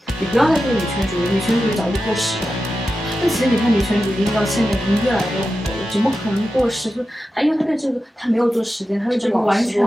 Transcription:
0.08 0.31 B1 loud
0.08 0.31 B2 medium
0.08 0.32 F#3 medium
0.08 0.32 B3 loud
0.08 kick loud
0.08 ride loud
0.32 0.54 B1 medium
0.32 0.51 B2 medium
0.32 0.52 F#3 medium
0.32 ride medium
0.55 0.99 C#2 medium
0.55 1.00 C#3 medium
0.55 1.01 G#3 loud
0.55 1.02 C#4 loud
0.55 snare loud
0.55 ride medium
0.79 ride medium
1.01 1.45 B1 medium
1.01 1.47 B2 medium
1.01 1.48 F#3 medium
1.01 1.48 B3 loud
1.01 kick loud
1.01 ride loud
1.26 ride medium
1.48 1.70 D2 medium
1.48 1.71 D3 medium
1.48 1.71 A3 loud
1.48 1.72 D4 medium
1.48 snare medium
1.48 ride medium
1.70 1.93 B1 medium
1.70 1.90 B2 medium
1.70 1.94 F#3 medium
1.70 ride medium
1.94 2.38 A2 loud
1.94 2.40 A3 loud
1.94 2.41 E4 loud
1.94 2.41 A4 loud
1.94 kick loud
1.94 ride loud
2.19 ride medium
2.40 2.84 B1 loud
2.40 2.86 B2 loud
2.40 2.87 F#3 loud
2.40 2.87 B3 loud
2.40 snare loud
2.40 ride medium
2.65 ride medium
2.86 3.31 A1 medium
2.86 3.33 A2 loud
2.86 3.32 E3 medium
2.86 3.34 A3 loud
2.86 kick loud
2.86 ride loud
3.12 ride medium
3.33 3.77 E2 medium
3.33 3.78 E3 medium
3.33 3.79 B3 loud
3.33 3.80 E4 medium
3.33 snare loud
3.33 ride medium
3.57 ride medium
3.79 4.02 B1 loud
3.79 4.01 B2 loud
3.79 4.02 F#3 loud
3.79 4.03 B3 loud
3.79 kick loud
3.79 ride medium
4.02 4.25 B1 medium
4.02 4.22 B2 medium
4.02 4.22 F#3 medium
4.02 ride medium
4.26 4.70 C#2 loud
4.26 4.71 C#3 medium
4.26 4.72 G#3 loud
4.26 4.73 C#4 loud
4.26 snare loud
4.26 ride medium
4.50 ride medium
4.72 5.16 B1 loud
4.72 5.18 B2 medium
4.72 5.19 F#3 loud
4.72 5.19 B3 loud
4.72 kick loud
4.72 ride loud
4.97 ride medium
5.19 5.41 D2 medium
5.19 5.42 D3 medium
5.19 5.42 A3 loud
5.19 5.43 D4 loud
5.19 snare loud
5.19 ride medium
5.42 5.64 B1 medium
5.42 5.61 B2 medium
5.42 5.61 F#3 medium
5.42 ride medium
5.64 6.09 A2 loud
5.64 6.11 A3 loud
5.64 6.12 E4 loud
5.64 6.12 A4 loud
5.64 kick loud
5.64 ride loud
5.90 ride medium
6.12 6.55 B1 medium
6.12 6.58 B2 medium
6.12 6.59 F#3 medium
6.12 6.59 B3 loud
6.12 snare loud
6.12 ride medium
6.36 ride medium
6.58 7.48 D2 medium
6.58 7.51 D3 medium
6.58 7.52 A3 medium
6.58 7.52 D4 loud
6.58 kick loud
6.58 ride loud
6.82 ride medium
7.06 snare medium
7.30 snare medium
7.42 snare medium

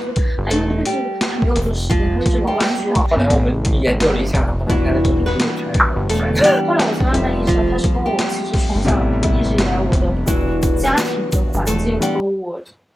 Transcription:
0.00 0.47 B3 medium
0.00 0.47 B4 medium
0.16 kick loud
0.16 closed hi-hat medium
0.38 0.50 G1 medium
0.50 0.83 E1 medium
0.50 0.82 A3 medium
0.50 0.82 A4 medium
0.50 closed hi-hat medium
0.85 1.87 G3 medium
0.85 1.87 G4 medium
0.85 closed hi-hat medium
1.21 snare loud
1.21 closed hi-hat medium
1.42 kick loud
1.56 2.21 F1 loud
1.56 closed hi-hat medium
1.90 2.43 F3 medium
1.90 2.43 F4 loud
1.90 kick loud
1.90 closed hi-hat medium
2.26 kick loud
2.26 closed hi-hat medium
2.47 4.18 G3 medium
2.47 4.17 G4 medium
2.60 snare loud
2.60 closed hi-hat medium
2.95 kick loud
2.95 closed hi-hat medium
3.17 3.29 G1 loud
3.30 3.83 A1 loud
3.30 kick loud
3.30 closed hi-hat medium
3.65 kick medium
3.65 closed hi-hat medium
3.87 3.99 A1 medium
4.00 4.32 G1 medium
4.00 snare loud
4.00 closed hi-hat medium
4.34 4.66 F1 medium
4.34 kick loud
4.34 closed hi-hat medium
4.66 5.35 E1 loud
4.66 5.98 E3 medium
4.66 5.98 G3 medium
4.66 5.99 B3 medium
4.66 5.99 D4 medium
4.66 5.22 E4 loud
4.66 5.99 F#4 medium
4.66 kick loud
4.66 closed hi-hat medium
4.70 5.23 E3 medium
5.05 kick loud
5.05 closed hi-hat medium
5.26 6.05 B3 medium
5.26 6.05 B4 medium
5.26 snare soft
5.40 snare loud
5.40 closed hi-hat loud
5.74 kick loud
5.74 closed hi-hat medium
5.96 6.08 G1 medium
6.09 6.41 E1 medium
6.09 6.41 A3 medium
6.09 6.41 A4 medium
6.09 closed hi-hat medium
6.41 7.12 E3 medium
6.41 7.11 G3 medium
6.41 7.13 B3 medium
6.41 7.13 D4 medium
6.41 7.45 G4 medium
6.41 7.13 F#5 medium
6.41 closed hi-hat medium
6.45 7.45 G3 medium
6.79 snare loud
6.79 closed hi-hat medium
7.00 kick loud
7.11 7.80 F1 medium
7.11 8.42 F3 medium
7.11 8.43 G3 medium
7.11 8.43 A3 medium
7.11 8.43 C4 medium
7.11 8.44 E5 medium
7.11 closed hi-hat medium
7.47 8.01 F3 medium
7.47 8.01 F4 loud
7.47 kick loud
7.47 closed hi-hat medium
7.84 kick loud
7.84 closed hi-hat medium
8.06 9.76 G3 medium
8.06 9.76 G4 medium
8.19 snare loud
8.19 closed hi-hat loud
8.53 kick loud
8.53 snare soft
8.53 open hi-hat medium
8.76 8.87 G1 medium
8.85 9.41 A1 loud
8.85 9.19 C3 loud
8.85 9.19 G3 medium
8.85 9.19 A3 medium
8.85 9.20 B3 medium
8.85 9.20 E4 loud
8.85 kick loud
8.85 closed hi-hat medium
9.21 10.19 C3 medium
9.21 10.20 G3 medium
9.21 10.20 A3 medium
9.21 10.20 B3 medium
9.21 10.21 E4 loud
9.21 kick medium
9.21 closed hi-hat medium
9.45 9.57 A1 medium
9.58 9.90 G1 medium
9.58 snare loud
9.58 closed hi-hat medium
9.92 10.24 F1 medium
9.92 kick loud
9.92 closed hi-hat medium
10.25 10.94 E1 loud
10.25 11.56 E3 medium
10.25 10.81 E3 medium
10.25 11.56 G3 medium
10.25 11.57 B3 medium
10.25 11.57 D4 medium
10.25 10.81 E4 loud
10.25 11.58 F#4 medium
10.25 kick loud
10.25 closed hi-hat medium
10.25 shaker medium
10.62 kick loud
10.62 closed hi-hat medium
10.62 shaker medium
10.84 11.63 B3 medium
10.84 11.63 B4 medium
10.84 snare soft
10.84 shaker soft
10.97 snare loud
10.97 closed hi-hat loud
10.97 shaker medium
11.32 kick loud
11.32 closed hi-hat medium
11.32 shaker medium
11.53 11.66 G1 medium
11.53 shaker medium
11.67 11.99 E1 medium
11.67 11.99 A3 medium
11.67 11.98 A4 medium
11.67 closed hi-hat medium
11.67 shaker medium
11.99 12.20 E3 medium
11.99 12.20 G3 medium
11.99 12.20 B3 medium
11.99 12.20 D4 medium
11.99 12.20 G4 medium
11.99 12.20 F#5 medium
11.99 closed hi-hat medium
11.99 shaker soft
12.03 12.20 G3 medium

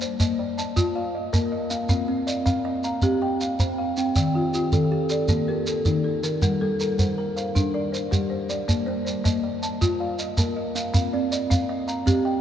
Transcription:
0.00 0.20 A#3 medium
0.00 0.58 C5 medium
0.00 0.38 D5 medium
0.00 shekere medium
0.20 0.58 A#3 medium
0.20 0.57 D#5 medium
0.20 shekere medium
0.39 0.77 D5 medium
0.58 1.15 D#5 medium
0.58 1.14 A5 medium
0.58 shekere medium
0.76 1.14 A#3 medium
0.76 1.14 F4 medium
0.76 shekere medium
0.95 1.52 D5 medium
0.95 1.52 F5 medium
1.15 1.51 D#5 medium
1.33 1.71 A#3 medium
1.33 1.71 A#4 medium
1.33 shekere medium
1.52 2.09 D#5 medium
1.70 2.09 A#3 medium
1.70 2.08 F5 medium
1.70 shekere medium
1.89 2.27 C4 medium
1.89 2.28 F5 medium
1.89 shekere medium
2.08 2.46 C4 medium
2.27 2.84 D5 medium
2.27 2.64 D#5 medium
2.27 shekere medium
2.46 2.84 C4 medium
2.46 2.83 F5 medium
2.46 shekere medium
2.65 3.03 D#5 medium
2.84 3.41 F5 medium
2.84 3.41 A#5 medium
2.84 shekere medium
3.02 3.41 C4 medium
3.02 3.41 G4 medium
3.02 shekere medium
3.22 3.78 D#5 medium
3.22 3.78 G5 medium
3.41 3.77 F5 medium
3.41 shekere medium
3.59 3.97 C4 medium
3.59 3.97 C5 medium
3.59 shekere medium
3.78 4.35 F5 medium
3.97 4.35 C4 medium
3.97 4.35 G5 medium
3.97 shekere medium
4.16 4.54 D#3 medium
4.16 4.54 G5 medium
4.16 shekere medium
4.34 4.72 D#3 medium
4.34 4.53 F4 medium
4.53 5.11 F4 medium
4.53 4.90 G4 medium
4.53 shekere medium
4.72 5.11 D#3 medium
4.72 5.09 A4 medium
4.72 shekere medium
4.92 5.29 G4 medium
5.09 5.67 A4 medium
5.09 5.67 D5 medium
5.09 shekere medium
5.28 5.67 D#3 medium
5.28 5.67 A#3 medium
5.28 shekere medium
5.48 6.05 G4 medium
5.48 6.05 A#4 medium
5.67 6.03 A4 medium
5.67 shekere medium
5.85 6.23 D#3 medium
5.85 6.23 D#4 medium
5.85 shekere medium
6.04 6.60 A4 medium
6.23 6.61 D#3 medium
6.23 6.61 A#4 medium
6.23 shekere medium
6.42 6.80 G3 medium
6.42 6.80 A#4 medium
6.42 shekere medium
6.61 6.99 G3 medium
6.61 6.79 A4 medium
6.80 7.36 A4 medium
6.80 7.17 A#4 medium
6.80 shekere medium
6.99 7.37 G3 medium
6.99 7.36 C5 medium
6.99 shekere medium
7.18 7.55 A#4 medium
7.36 7.93 C5 medium
7.36 7.93 F5 medium
7.36 shekere medium
7.55 7.93 G3 medium
7.55 7.93 D4 medium
7.55 shekere medium
7.74 8.31 A#4 medium
7.74 8.31 D5 medium
7.92 8.29 C5 medium
7.92 shekere medium
8.11 8.49 G3 medium
8.11 8.49 G4 medium
8.11 shekere medium
8.30 8.85 C5 medium
8.49 8.87 G3 medium
8.49 8.87 D5 medium
8.49 shekere medium
8.68 9.06 A#3 medium
8.68 9.06 D5 medium
8.68 shekere medium
8.86 9.25 A#3 medium
8.86 9.04 C5 medium
9.05 9.62 C5 medium
9.05 9.42 D5 medium
9.05 shekere medium
9.24 9.62 A#3 medium
9.24 9.62 D#5 medium
9.24 shekere medium
9.44 9.81 D5 medium
9.63 10.19 D#5 medium
9.63 10.19 A5 medium
9.63 shekere medium
9.81 10.19 A#3 medium
9.81 10.19 F4 medium
9.81 shekere medium
10.00 10.57 D5 medium
10.00 10.57 F5 medium
10.19 10.55 D#5 medium
10.19 shekere medium
10.37 10.75 A#3 medium
10.37 10.76 A#4 medium
10.37 shekere medium
10.56 11.13 D#5 medium
10.75 11.13 A#3 medium
10.75 11.13 F5 medium
10.75 shekere medium
10.94 11.32 C4 medium
10.94 11.32 F5 medium
10.94 shekere medium
11.13 11.51 C4 medium
11.13 11.30 D5 medium
11.32 11.88 D5 medium
11.32 11.68 D#5 medium
11.32 shekere medium
11.50 11.88 C4 medium
11.50 11.86 F5 medium
11.50 shekere medium
11.69 12.07 D#5 medium
11.88 12.41 F5 medium
11.88 12.41 A#5 medium
11.88 shekere medium
12.06 12.41 C4 medium
12.06 12.41 G4 medium
12.06 shekere medium
12.25 12.41 D#5 medium
12.25 12.41 G5 medium

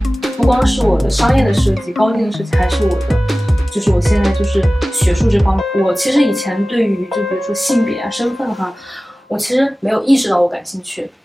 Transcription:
0.00 0.12 G#1 loud
0.00 0.43 C3 loud
0.00 0.62 D#3 medium
0.00 0.61 G#3 medium
0.05 0.41 C4 medium
0.05 closed hi-hat medium
0.14 closed hi-hat medium
0.23 1.19 C5 medium
0.23 snare loud
0.23 clap loud
0.23 closed hi-hat medium
0.33 closed hi-hat medium
0.43 0.61 G#1 loud
0.43 1.38 C4 medium
0.43 kick loud
0.43 closed hi-hat medium
0.52 closed hi-hat medium
0.62 1.26 G#1 loud
0.62 1.37 G#3 loud
0.62 kick medium
0.62 closed hi-hat medium
0.81 1.18 D#3 medium
0.81 closed hi-hat medium
1.00 1.95 C3 loud
1.00 closed hi-hat medium
1.10 closed hi-hat medium
1.19 2.15 D#3 medium
1.19 snare medium
1.19 clap medium
1.19 closed hi-hat medium
1.29 1.56 G#2 loud
1.29 kick medium
1.29 closed hi-hat medium
1.38 2.13 G#3 medium
1.38 closed hi-hat medium
1.57 1.76 G#2 loud
1.57 1.94 C4 medium
1.57 kick loud
1.57 open hi-hat medium
1.67 closed hi-hat medium
1.77 2.53 C5 loud
1.96 2.53 C4 medium
2.15 2.53 G#3 medium
2.34 2.53 D#3 medium
2.53 2.93 C#2 loud
2.53 2.71 B4 loud
2.53 kick loud
2.53 closed hi-hat medium
2.63 closed hi-hat medium
2.72 3.08 C#5 medium
2.72 snare medium
2.72 clap medium
2.72 closed hi-hat medium
2.82 closed hi-hat medium
2.91 3.09 B1 loud
2.91 closed hi-hat medium
3.01 closed hi-hat medium
3.10 3.47 G#2 loud
3.10 4.02 B4 medium
3.10 kick loud
3.10 closed hi-hat medium
3.29 snare loud
3.29 clap medium
3.29 closed hi-hat medium
3.39 closed hi-hat medium
3.48 3.67 C#2 loud
3.48 kick loud
3.48 closed hi-hat medium
3.58 closed hi-hat medium
3.68 closed hi-hat medium
3.77 closed hi-hat medium
3.87 4.05 G#2 loud
3.87 kick medium
3.87 closed hi-hat medium
4.05 4.61 C#2 loud
4.05 4.23 B4 medium
4.05 kick loud
4.05 closed hi-hat medium
4.15 closed hi-hat medium
4.25 4.61 C#5 medium
4.25 snare medium
4.25 clap medium
4.25 closed hi-hat medium
4.34 closed hi-hat medium
4.44 closed hi-hat medium
4.54 closed hi-hat medium
4.63 4.81 C#2 loud
4.63 5.55 B4 medium
4.63 kick loud
4.63 closed hi-hat medium
4.82 snare loud
4.82 clap loud
4.82 closed hi-hat medium
4.92 closed hi-hat medium
5.01 5.20 C#2 loud
5.01 kick loud
5.01 closed hi-hat medium
5.11 closed hi-hat soft
5.20 5.39 G#2 loud
5.20 kick medium
5.20 closed hi-hat medium
5.30 closed hi-hat soft
5.39 5.58 C#2 loud
5.39 kick medium
5.39 closed hi-hat medium
5.58 5.76 C5 loud
5.78 6.14 C#5 medium
6.16 7.07 C5 medium
7.11 7.29 C5 loud
7.31 7.67 C#5 medium
7.69 8.60 C5 medium

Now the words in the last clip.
不光是我的商业的设计、高定的设计，还是我的，就是我现在就是学术这方面。我其实以前对于就比如说性别啊、身份哈，我其实没有意识到我感兴趣。